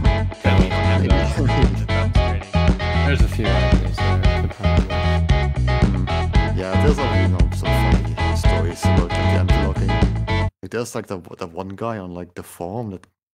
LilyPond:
<<
  \new Staff \with { instrumentName = "Clean electric guitar" } { \time 4/4 \key fis \dorian \tempo 4 = 114 <a e' gis'>16 r8 <a e' gis'>16 r16 <a e' gis'>16 <a e' gis'>16 r16 <a e' gis'>16 r8 <a e' gis'>16 r8 <a e' a'>16 r16 | <fis' gis' dis''>16 r8 <fis' gis' dis''>16 r16 <fis' gis' dis''>16 <fis' gis' e''>16 r8. <fis' gis' dis''>16 <fis' gis' dis''>16 r8 <fis' gis' dis''>16 r16 | <fis' gis' dis''>16 r8 <fis' gis' dis''>16 r16 <fis' gis' dis''>16 <fis' gis' dis''>16 r16 <fis' gis' dis''>16 r8 <fis' gis' dis''>16 r8 <fis' gis' e''>16 r16 | <a e' gis'>16 r8 <a e' gis'>16 r16 <a e' gis'>16 <a e' a'>16 r8. <a e' gis'>16 <a e' gis'>16 r8 <a e' gis'>16 r16 |
<a e' gis'>16 r8 <a e' gis'>16 r16 <a e' gis'>16 <a e' gis'>16 r16 <a e' gis'>16 r8 <a e' gis'>16 r8 <a e' a'>16 r16 | }
  \new Staff \with { instrumentName = "Fingered electric bass" } { \clef bass \time 4/4 \key fis \dorian fis,,8 r16 fis,16 r16 fis,,16 fis,8 cis,8 a,,8 a,,8 fis,,8 | e,,8 r16 e,16 r16 e,,16 e,8 fis,,8 b,,8 gis,,8 fis,,8 | e,,8 r16 e,16 r16 e,,16 e,8 cis,8 b,,8 b,,8 e,,8 | fis,,8 r16 fis,16 r16 fis,,16 fis,8 fis,,8 b,,8 a,,8 e,,8 |
fis,,8 r16 fis,16 r16 fis,,16 fis,8 cis,8 a,,8 a,,8 fis,,8 | }
  \new DrumStaff \with { instrumentName = "Drums" } \drummode { \time 4/4 <hh bd>16 hh16 hho16 hh16 <hc bd sn>16 hh16 hho16 hh16 <hh bd>16 hh16 hho16 hh16 <hc bd sn>16 hh16 hho16 hh16 | <hh bd>16 hh16 hho16 hh16 <hc bd sn>16 hh16 hho16 hh16 <hh bd>16 hh16 hho16 hh16 <hc bd sn>16 hh16 hho16 hh16 | <hh bd>16 hh16 hho16 hh16 <hc bd sn>16 hh16 hho16 hh16 <hh bd>16 hh16 hho16 hh16 <hc bd sn>16 hh16 hho16 hh16 | <hh bd>16 hh16 hho16 hh16 <hc bd sn>16 hh16 hho16 hh16 <hh bd>16 hh16 hho16 hh16 <hc bd sn>16 hh16 hho16 hh16 |
<hh bd>16 hh16 hho16 hh16 <hc bd sn>16 hh16 hho16 hh16 <hh bd>16 hh16 hho16 hh16 <hc bd sn>16 hh16 hho16 hh16 | }
>>